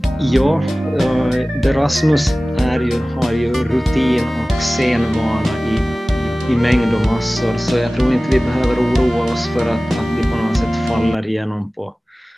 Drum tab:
CC |-------|-------|x------|-------|
RD |-------|-------|-xxxxxx|xxxxxxx|
HH |xxxxxxx|xxxxxxx|-------|-------|
SD |--oo---|-ooo---|---o---|---o-o-|
BD |oo---o-|oo---o-|o---oo-|oo--ooo|

CC |-------|
RD |xxxxxxx|
HH |-------|
SD |-o-o---|
BD |o---oo-|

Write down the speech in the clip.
Ja, uh, Rasmus är ju, har ju rutin och scenvana i, i, i mängd och massor, så jag tror inte vi behöver oroa oss för att, att de på något sätt faller igenom på